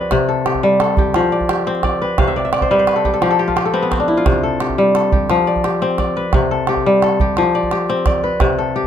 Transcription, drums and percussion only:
0.11 calabash thump, calabash click
0.46 calabash click
0.54 calabash thump
0.80 calabash click
0.97 calabash thump
1.14 calabash click
1.32 calabash click
1.41 calabash thump
1.49 calabash click
1.67 calabash click
1.75 calabash click
1.83 calabash thump, calabash click
2.18 calabash thump, calabash click
2.53 calabash click
2.61 calabash thump, calabash click
2.79 calabash click
2.87 calabash click
3.05 calabash thump
3.22 calabash click
3.40 calabash click
3.49 calabash thump
3.57 calabash click
3.92 calabash thump, calabash click
4.26 calabash thump, calabash click
4.60 calabash click
4.69 calabash thump
4.95 calabash click
5.12 calabash thump
5.30 calabash click
5.47 calabash click
5.56 calabash thump
5.64 calabash click
5.81 calabash click
5.91 calabash click
5.98 calabash thump, calabash click
6.33 calabash thump, calabash click
6.67 calabash click
6.76 calabash thump
7.02 calabash click
7.20 calabash thump
7.37 calabash click
7.54 calabash click
7.63 calabash thump
7.71 calabash click
7.89 calabash click
7.97 calabash click
8.06 calabash thump, calabash click
8.40 calabash thump, calabash click
8.84 calabash thump

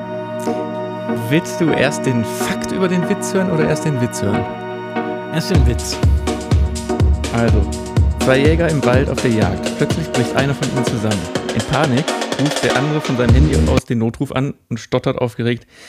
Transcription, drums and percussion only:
5.55 kick, snare, closed hi-hat, shaker
5.69 shaker
5.79 open hi-hat, shaker
5.92 snare, closed hi-hat, shaker
6.03 kick, closed hi-hat, shaker
6.17 shaker
6.27 snare, open hi-hat, shaker
6.41 closed hi-hat, shaker
6.51 kick, snare, closed hi-hat, shaker
6.65 shaker
6.76 open hi-hat, shaker
6.89 closed hi-hat, shaker
7.00 kick, closed hi-hat, shaker
7.14 shaker
7.24 snare, open hi-hat, shaker
7.38 closed hi-hat, shaker
7.48 kick, snare, closed hi-hat, shaker
7.62 shaker
7.72 open hi-hat, shaker
7.86 closed hi-hat, shaker
7.97 kick, closed hi-hat, shaker
8.10 shaker
8.21 snare, open hi-hat, shaker
8.34 closed hi-hat, shaker
8.45 kick, snare, closed hi-hat, shaker
8.59 shaker
8.69 open hi-hat, shaker
8.83 snare, closed hi-hat, shaker
8.93 kick, closed hi-hat, shaker
9.07 shaker
9.18 snare, open hi-hat, shaker
9.31 closed hi-hat, shaker
9.42 kick, snare, closed hi-hat, shaker
9.56 shaker
9.66 snare, open hi-hat, shaker
9.80 closed hi-hat, shaker
9.90 kick, snare, closed hi-hat, shaker
10.04 shaker
10.14 snare, open hi-hat, shaker
10.28 closed hi-hat, shaker
10.39 kick, snare, closed hi-hat, shaker
10.53 shaker
10.63 snare, open hi-hat, shaker
10.76 closed hi-hat, shaker
10.87 kick, snare, closed hi-hat, shaker
11.01 shaker
11.11 snare, open hi-hat, shaker
11.25 closed hi-hat, shaker
11.35 kick, snare, closed hi-hat, shaker
11.49 snare, shaker
11.60 snare, open hi-hat, shaker
11.73 snare, closed hi-hat, shaker
11.84 kick, snare, closed hi-hat, shaker
11.97 snare, shaker
12.08 snare, open hi-hat, shaker
12.21 snare, closed hi-hat, shaker
12.32 kick, snare, closed hi-hat, shaker
12.39 snare
12.46 snare, shaker
12.51 snare
12.56 snare, open hi-hat, shaker
12.63 snare
12.70 snare, closed hi-hat, shaker
12.75 snare
13.05 snare
13.18 mid tom
13.29 kick, closed hi-hat, shaker
13.43 shaker
13.53 open hi-hat, shaker
13.67 closed hi-hat, shaker

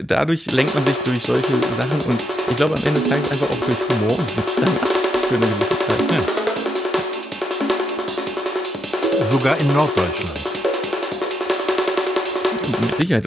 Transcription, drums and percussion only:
0.49 kick, ride
0.59 snare
0.68 snare, ride
0.78 snare
0.87 snare, ride
1.06 ride
1.15 ride
1.24 kick, ride
1.34 snare
1.44 snare, ride
1.53 snare
1.62 snare, ride
1.72 snare
1.82 ride
1.91 snare
2.00 kick, open hi-hat
2.10 snare
2.19 kick, ride
2.29 snare
2.39 snare, ride
2.48 snare
2.57 ride
2.67 kick
2.76 kick, ride
2.86 snare
2.96 snare, ride
3.05 kick, ride
3.14 snare
3.24 snare, ride
3.33 ride
3.43 snare
3.52 kick, ride
3.62 snare
3.71 snare, ride
3.81 snare
3.90 snare, ride
4.09 kick, ride
4.19 snare
4.28 kick, ride
4.38 snare
4.47 snare, ride
4.57 snare
4.67 snare, ride
4.76 snare
4.85 snare, ride
4.90 snare, ride
4.95 snare, ride
5.04 snare, ride
5.14 snare, ride
5.23 snare, ride
5.33 snare
5.42 snare, ride
5.52 snare
5.61 snare, ride
5.71 snare, ride
5.81 snare, ride
5.90 snare, ride
5.99 snare, ride
6.09 snare
6.18 snare, ride
6.28 snare, ride
6.37 snare, ride
6.47 snare, ride
6.56 kick, ride
6.66 snare
6.75 snare, ride
6.85 snare
6.94 snare, ride
7.13 ride
7.23 ride
7.32 kick, ride
7.42 snare
7.51 snare, ride
7.61 snare
7.70 snare, ride
7.80 snare
7.89 ride
7.99 snare
8.08 kick, open hi-hat
8.18 snare
8.27 kick, ride
8.37 snare
8.46 snare, ride
8.56 snare
8.65 ride
8.75 kick
8.84 kick, ride
8.93 snare
9.03 snare, ride
9.12 kick, ride
9.21 snare
9.31 snare, ride
9.40 ride
9.50 snare
9.59 kick, ride
9.69 snare
9.78 snare, ride
9.88 snare
9.97 snare, ride
10.17 ride
10.26 ride
10.36 kick, ride
10.46 snare
10.55 kick, ride
10.65 snare
10.74 snare, ride
10.84 kick, ride
10.93 snare
11.03 snare, ride
11.12 kick, open hi-hat
11.22 snare
11.31 ride
11.41 snare
11.50 snare, ride
11.60 snare
11.69 snare, ride
11.78 snare, ride
11.88 snare, ride
11.97 snare, ride
12.07 snare, ride
12.16 snare
12.25 ride
12.36 snare
12.45 snare, ride
12.64 kick, ride
12.74 snare
12.83 snare, ride
12.92 snare

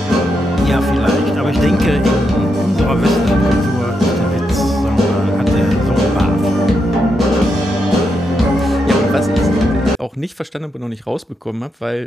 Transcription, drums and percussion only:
0.10 snare, open hi-hat
0.58 kick, open hi-hat
1.06 snare, open hi-hat
1.56 kick, open hi-hat
1.80 kick
2.04 snare, open hi-hat
2.29 kick
2.53 open hi-hat
2.79 kick
3.04 snare, open hi-hat
3.27 kick
3.41 snare
3.51 kick, open hi-hat
4.00 snare, open hi-hat
4.49 kick, open hi-hat
4.97 snare, open hi-hat
5.47 kick, open hi-hat
5.71 kick
5.96 snare, open hi-hat
6.20 kick
6.44 open hi-hat
6.69 kick
6.93 high tom
7.19 snare
7.31 snare
7.42 kick, open hi-hat, crash
7.56 snare
7.91 snare, open hi-hat
8.39 kick, open hi-hat
8.88 snare, open hi-hat
9.36 kick, open hi-hat
9.51 snare
9.61 kick
9.85 snare, open hi-hat

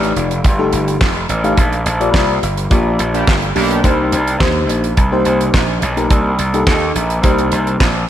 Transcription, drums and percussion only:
0.03 closed hi-hat
0.17 closed hi-hat
0.31 closed hi-hat
0.44 kick, closed hi-hat
0.73 closed hi-hat
0.88 closed hi-hat
1.01 kick, snare, clap
1.29 closed hi-hat
1.44 closed hi-hat
1.57 kick, closed hi-hat
1.73 closed hi-hat
1.86 closed hi-hat
2.01 closed hi-hat
2.14 kick, snare, clap
2.43 closed hi-hat
2.57 closed hi-hat
2.71 kick, closed hi-hat
2.99 closed hi-hat
3.14 closed hi-hat
3.28 kick, snare, clap
3.42 closed hi-hat
3.56 open hi-hat
3.71 closed hi-hat
3.84 kick, closed hi-hat
4.12 closed hi-hat
4.27 closed hi-hat
4.40 kick, snare, clap
4.69 closed hi-hat
4.84 closed hi-hat
4.97 kick, closed hi-hat
5.25 closed hi-hat
5.41 closed hi-hat
5.54 kick, snare, clap
5.82 closed hi-hat
5.97 closed hi-hat
6.10 kick, closed hi-hat
6.39 closed hi-hat
6.54 closed hi-hat
6.67 kick, snare, clap
6.96 closed hi-hat
7.10 closed hi-hat
7.24 kick, closed hi-hat
7.38 closed hi-hat
7.52 closed hi-hat
7.67 closed hi-hat
7.80 kick, snare, clap

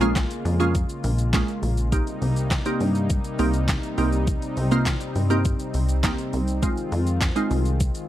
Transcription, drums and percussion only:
0.01 closed hi-hat, shaker
0.15 kick, snare, clap, closed hi-hat, shaker
0.31 closed hi-hat, shaker
0.46 open hi-hat, shaker
0.60 closed hi-hat, shaker
0.75 kick, closed hi-hat, shaker
0.90 closed hi-hat, shaker
1.04 open hi-hat, shaker
1.19 closed hi-hat, shaker
1.33 kick, snare, clap, closed hi-hat, shaker
1.48 closed hi-hat, shaker
1.63 open hi-hat, shaker
1.77 closed hi-hat, shaker
1.92 kick, closed hi-hat, shaker
2.07 closed hi-hat, shaker
2.22 open hi-hat, shaker
2.36 closed hi-hat, shaker
2.50 kick, snare, clap, closed hi-hat, shaker
2.66 closed hi-hat, shaker
2.81 open hi-hat, shaker
2.95 closed hi-hat, shaker
3.10 kick, closed hi-hat, shaker
3.25 closed hi-hat, shaker
3.39 open hi-hat, shaker
3.54 closed hi-hat, shaker
3.68 kick, snare, clap, closed hi-hat, shaker
3.83 closed hi-hat, shaker
3.98 open hi-hat, shaker
4.13 closed hi-hat, shaker
4.27 kick, closed hi-hat, shaker
4.42 closed hi-hat, shaker
4.57 open hi-hat, shaker
4.71 closed hi-hat, shaker
4.85 kick, snare, clap, closed hi-hat, shaker
5.01 closed hi-hat, shaker
5.16 open hi-hat, shaker
5.30 closed hi-hat, shaker
5.45 kick, closed hi-hat, shaker
5.60 closed hi-hat, shaker
5.74 open hi-hat, shaker
5.89 closed hi-hat, shaker
6.03 kick, snare, clap, closed hi-hat, shaker
6.18 closed hi-hat, shaker
6.33 open hi-hat, shaker
6.48 closed hi-hat, shaker
6.63 kick, closed hi-hat, shaker
6.78 closed hi-hat, shaker
6.92 open hi-hat, shaker
7.07 closed hi-hat, shaker
7.21 kick, snare, clap, closed hi-hat, shaker
7.36 closed hi-hat, shaker
7.51 open hi-hat, shaker
7.66 closed hi-hat, shaker
7.80 kick, closed hi-hat, shaker
7.95 closed hi-hat, shaker

